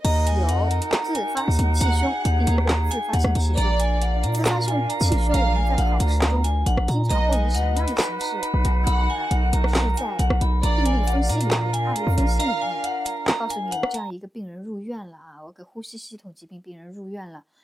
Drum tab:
CC |x---------------|----------------|----------------|----------------|
HH |x-x-x-xxx-x-x-x-|x---x-x-x-x-x-x-|x-x-x-xxx-x-x-x-|x---x-x-x-x-x-x-|
CP |--------x-------|--------x-------|--------x-------|--------x-------|
SD |--------o-------|-------ro----r--|--------o-------|--------o----r--|

CC |----------------|----------------|----------------|----------------|
HH |x-x-x-xxx-x-x-x-|x---x-x-x-x-x-x-|x-x-x-xxx-x-x-x-|x---x-x-x-x-x-x-|
CP |--------x-------|--------x-------|--------x-------|--------x-------|
SD |--------o-------|-------ro----r--|--------o-------|--------o----r--|